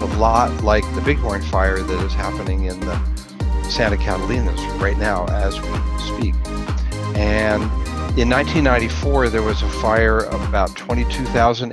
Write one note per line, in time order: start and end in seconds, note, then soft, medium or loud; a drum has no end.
0.00 0.33 D#2 loud
0.00 1.51 D#3 medium
0.00 0.33 A#3 medium
0.00 1.51 C4 medium
0.00 0.33 C4 medium
0.00 0.33 D#4 medium
0.00 1.51 G4 medium
0.00 0.33 G4 medium
0.00 0.33 C5 loud
0.00 0.33 C6 medium
0.00 closed hi-hat medium
0.00 tambourine soft
0.12 kick loud
0.12 clap loud
0.12 closed hi-hat medium
0.12 tambourine soft
0.24 closed hi-hat soft
0.24 tambourine soft
0.36 0.57 D#2 medium
0.36 0.56 A#3 loud
0.36 0.56 C4 medium
0.36 0.56 D#4 medium
0.36 0.56 G4 medium
0.36 0.56 D#5 loud
0.36 0.56 D#6 loud
0.36 open hi-hat loud
0.36 tambourine medium
0.47 closed hi-hat medium
0.47 tambourine soft
0.59 0.80 D#2 loud
0.59 0.77 A#3 medium
0.59 0.77 C4 medium
0.59 0.77 D#4 medium
0.59 0.77 G4 medium
0.59 0.77 C5 loud
0.59 0.77 C6 loud
0.59 kick loud
0.59 closed hi-hat medium
0.59 tambourine soft
0.71 closed hi-hat soft
0.71 tambourine soft
0.82 1.04 D#2 medium
0.82 1.03 A#3 medium
0.82 1.03 C4 medium
0.82 1.03 D#4 medium
0.82 1.03 G4 medium
0.82 1.03 C5 loud
0.82 1.03 C6 loud
0.82 open hi-hat loud
0.82 tambourine medium
0.94 closed hi-hat medium
0.94 tambourine soft
1.06 1.50 D#2 loud
1.06 1.35 A#3 medium
1.06 1.35 C4 medium
1.06 1.35 D#4 medium
1.06 1.35 G4 medium
1.06 1.35 C5 medium
1.06 1.35 C6 medium
1.06 kick loud
1.06 clap loud
1.06 closed hi-hat medium
1.06 tambourine soft
1.18 closed hi-hat soft
1.18 tambourine soft
1.29 open hi-hat loud
1.29 tambourine medium
1.41 closed hi-hat medium
1.41 tambourine soft
1.53 1.86 C2 loud
1.53 3.38 C3 medium
1.53 5.24 G3 medium
1.53 1.85 D#4 loud
1.53 3.38 D#4 medium
1.53 1.85 G4 medium
1.53 1.85 D5 loud
1.53 1.85 D6 loud
1.53 kick loud
1.53 closed hi-hat medium
1.53 tambourine soft
1.64 open hi-hat medium
1.64 tambourine soft
1.76 open hi-hat loud
1.76 tambourine medium
1.88 2.21 C2 loud
1.88 2.20 D#4 loud
1.88 2.20 G4 medium
1.88 2.20 C5 loud
1.88 2.20 C6 loud
1.88 closed hi-hat medium
1.88 tambourine soft
1.99 kick loud
1.99 clap loud
1.99 closed hi-hat medium
1.99 tambourine soft
2.11 closed hi-hat soft
2.11 tambourine soft
2.23 2.39 C2 medium
2.23 2.41 D#4 loud
2.23 2.41 G4 medium
2.23 2.41 C5 loud
2.23 2.41 C6 loud
2.23 open hi-hat loud
2.23 tambourine medium
2.35 closed hi-hat medium
2.35 tambourine soft
2.46 kick loud
2.46 closed hi-hat medium
2.46 tambourine soft
2.58 closed hi-hat soft
2.58 tambourine soft
2.70 open hi-hat loud
2.70 tambourine medium
2.82 2.97 C2 loud
2.82 3.00 D#4 medium
2.82 3.00 G4 medium
2.82 3.00 C5 medium
2.82 3.00 C6 medium
2.82 closed hi-hat medium
2.82 tambourine soft
2.93 kick loud
2.93 clap loud
2.93 closed hi-hat medium
2.93 tambourine soft
3.05 closed hi-hat soft
3.05 tambourine soft
3.17 open hi-hat loud
3.17 tambourine medium
3.29 closed hi-hat medium
3.29 tambourine soft
3.40 3.73 G1 loud
3.40 3.69 D4 medium
3.40 5.26 D4 medium
3.40 3.69 G4 medium
3.40 3.69 A#4 loud
3.40 5.26 A#4 medium
3.40 3.69 A#5 loud
3.40 kick loud
3.40 closed hi-hat soft
3.40 tambourine soft
3.52 closed hi-hat soft
3.52 tambourine soft
3.64 open hi-hat loud
3.64 tambourine medium
3.75 4.08 G1 medium
3.75 4.08 D4 medium
3.75 4.08 G4 medium
3.75 4.08 A#4 loud
3.75 4.08 A#5 loud
3.75 closed hi-hat medium
3.75 tambourine soft
3.87 kick loud
3.87 clap loud
3.87 closed hi-hat medium
3.87 tambourine soft
3.99 closed hi-hat soft
3.99 tambourine soft
4.10 4.32 G1 loud
4.10 4.31 D4 loud
4.10 4.31 G4 loud
4.10 4.31 C5 loud
4.10 4.31 C6 loud
4.10 open hi-hat loud
4.10 tambourine medium
4.22 closed hi-hat medium
4.22 tambourine soft
4.34 4.55 G1 loud
4.34 4.52 D4 loud
4.34 4.52 G4 medium
4.34 4.52 A#4 loud
4.34 4.52 A#5 loud
4.34 kick loud
4.34 closed hi-hat medium
4.34 tambourine soft
4.46 closed hi-hat soft
4.46 tambourine soft
4.57 4.78 G1 medium
4.57 4.78 D4 loud
4.57 4.78 G4 medium
4.57 4.78 A#4 loud
4.57 4.78 A#5 loud
4.57 open hi-hat loud
4.57 tambourine medium
4.69 closed hi-hat soft
4.69 tambourine soft
4.81 5.25 G1 medium
4.81 5.10 D4 medium
4.81 5.10 G4 medium
4.81 5.10 A#4 loud
4.81 5.10 A#5 medium
4.81 kick loud
4.81 clap loud
4.81 closed hi-hat medium
4.81 tambourine soft
4.93 closed hi-hat soft
4.93 tambourine soft
5.04 open hi-hat loud
5.04 tambourine medium
5.16 closed hi-hat medium
5.16 tambourine soft
5.28 5.60 G#1 loud
5.28 7.13 G#3 medium
5.28 8.99 C4 medium
5.28 7.13 D#4 loud
5.28 5.60 D#4 loud
5.28 5.60 G#4 medium
5.28 5.60 D#5 loud
5.28 5.60 D#6 loud
5.28 kick loud
5.28 closed hi-hat soft
5.28 tambourine soft
5.39 open hi-hat medium
5.39 tambourine soft
5.51 open hi-hat loud
5.51 tambourine medium
5.63 5.96 G#1 loud
5.63 5.95 D#4 loud
5.63 5.95 G#4 medium
5.63 5.95 C5 loud
5.63 5.95 C6 loud
5.63 closed hi-hat soft
5.63 tambourine soft
5.74 kick loud
5.74 clap loud
5.74 closed hi-hat medium
5.74 tambourine soft
5.86 closed hi-hat soft
5.86 tambourine soft
5.98 6.14 G#1 loud
5.98 6.16 D#4 loud
5.98 6.16 G#4 medium
5.98 6.16 C5 loud
5.98 6.16 C6 loud
5.98 open hi-hat loud
5.98 tambourine medium
6.10 closed hi-hat medium
6.10 tambourine soft
6.21 kick loud
6.21 closed hi-hat medium
6.21 tambourine soft
6.33 closed hi-hat soft
6.33 tambourine soft
6.45 6.61 G#1 medium
6.45 6.63 D#4 medium
6.45 6.63 G#4 medium
6.45 6.63 D#5 medium
6.45 6.63 D#6 medium
6.45 open hi-hat loud
6.45 tambourine medium
6.57 closed hi-hat soft
6.57 tambourine soft
6.68 kick loud
6.68 clap loud
6.68 closed hi-hat medium
6.68 tambourine soft
6.80 closed hi-hat soft
6.80 tambourine soft
6.92 7.13 G#2 loud
6.92 7.10 D#4 medium
6.92 7.10 G#4 medium
6.92 7.10 C5 loud
6.92 7.10 C6 loud
6.92 open hi-hat loud
6.92 tambourine medium
7.04 closed hi-hat medium
7.04 tambourine soft
7.15 7.48 D#2 loud
7.15 9.01 D#3 medium
7.15 7.44 A#3 medium
7.15 7.44 C4 medium
7.15 7.44 D#4 medium
7.15 7.44 G4 medium
7.15 9.01 G4 loud
7.15 7.44 C5 loud
7.15 7.44 C6 loud
7.15 kick loud
7.15 closed hi-hat soft
7.15 tambourine soft
7.27 closed hi-hat soft
7.27 tambourine soft
7.39 open hi-hat loud
7.39 tambourine medium
7.50 7.83 D#2 loud
7.50 7.83 A#3 medium
7.50 7.83 C4 medium
7.50 7.83 D#4 medium
7.50 7.83 G4 medium
7.50 7.83 C5 medium
7.50 7.83 C6 medium
7.50 closed hi-hat medium
7.50 tambourine soft
7.62 kick loud
7.62 clap loud
7.62 closed hi-hat medium
7.62 tambourine soft
7.74 closed hi-hat soft
7.74 tambourine soft
7.85 8.07 D#2 medium
7.85 8.06 A#3 loud
7.85 8.06 C4 medium
7.85 8.06 D#4 medium
7.85 8.06 G4 medium
7.85 8.06 D#5 loud
7.85 8.06 D#6 loud
7.85 open hi-hat loud
7.85 tambourine medium
7.97 closed hi-hat medium
7.97 tambourine soft
8.09 8.30 D#2 loud
8.09 8.27 A#3 medium
8.09 8.27 C4 medium
8.09 8.27 D#4 medium
8.09 8.27 G4 medium
8.09 8.27 C5 loud
8.09 8.27 C6 loud
8.09 kick loud
8.09 closed hi-hat medium
8.09 tambourine soft
8.21 closed hi-hat soft
8.21 tambourine soft
8.32 8.53 D#2 loud
8.32 8.53 A#3 medium
8.32 8.53 C4 medium
8.32 8.53 D#4 medium
8.32 8.53 G4 medium
8.32 8.53 C5 loud
8.32 8.53 C6 loud
8.32 open hi-hat loud
8.32 tambourine medium
8.44 closed hi-hat soft
8.44 tambourine soft
8.56 9.00 D#2 medium
8.56 8.85 A#3 medium
8.56 8.85 C4 medium
8.56 8.85 D#4 medium
8.56 8.85 G4 medium
8.56 8.85 C5 medium
8.56 8.85 C6 medium
8.56 kick loud
8.56 clap loud
8.56 closed hi-hat soft
8.56 tambourine soft
8.67 closed hi-hat soft
8.67 tambourine soft
8.79 open hi-hat loud
8.79 tambourine medium
8.91 closed hi-hat medium
8.91 tambourine soft
9.03 9.35 C2 loud
9.03 10.88 C3 medium
9.03 11.46 G3 medium
9.03 9.35 D#4 loud
9.03 10.88 D#4 medium
9.03 9.35 G4 medium
9.03 9.35 D5 loud
9.03 9.35 D6 loud
9.03 kick loud
9.03 closed hi-hat medium
9.03 tambourine soft
9.14 open hi-hat medium
9.14 tambourine soft
9.26 open hi-hat loud
9.26 tambourine medium
9.38 9.71 C2 loud
9.38 9.70 D#4 loud
9.38 9.70 G4 medium
9.38 9.70 C5 loud
9.38 9.70 C6 loud
9.38 closed hi-hat medium
9.38 tambourine soft
9.49 kick loud
9.49 clap loud
9.49 closed hi-hat medium
9.49 tambourine soft
9.61 closed hi-hat soft
9.61 tambourine soft
9.73 9.89 C2 loud
9.73 9.91 D#4 loud
9.73 9.91 G4 loud
9.73 9.91 C5 loud
9.73 9.91 C6 loud
9.73 open hi-hat loud
9.73 tambourine medium
9.85 closed hi-hat medium
9.85 tambourine soft
9.96 kick loud
9.96 closed hi-hat medium
9.96 tambourine soft
10.08 closed hi-hat soft
10.08 tambourine soft
10.20 open hi-hat loud
10.20 tambourine medium
10.31 10.47 C2 loud
10.31 10.50 D#4 medium
10.31 10.50 G4 medium
10.31 10.50 C5 medium
10.31 10.50 C6 medium
10.31 closed hi-hat medium
10.31 tambourine soft
10.43 kick loud
10.43 clap loud
10.43 closed hi-hat medium
10.43 tambourine soft
10.55 closed hi-hat soft
10.55 tambourine soft
10.67 open hi-hat loud
10.67 tambourine medium
10.78 closed hi-hat medium
10.78 tambourine soft
10.90 11.23 G1 loud
10.90 11.19 D4 medium
10.90 11.46 D4 medium
10.90 11.19 G4 medium
10.90 11.19 A#4 loud
10.90 11.46 A#4 medium
10.90 11.19 A#5 loud
10.90 kick loud
10.90 closed hi-hat medium
10.90 tambourine soft
11.02 closed hi-hat soft
11.02 tambourine soft
11.13 open hi-hat loud
11.13 tambourine medium
11.25 11.46 G1 loud
11.25 11.46 D4 medium
11.25 11.46 G4 medium
11.25 11.46 A#4 medium
11.25 11.46 A#5 medium
11.25 closed hi-hat medium
11.25 tambourine soft
11.37 kick loud
11.37 clap loud
11.37 closed hi-hat medium
11.37 tambourine soft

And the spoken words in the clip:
a lot like the Bighorn fire that is happening in the Santa Catalinas right now as we speak. And in 1994, there was a fire about 22,000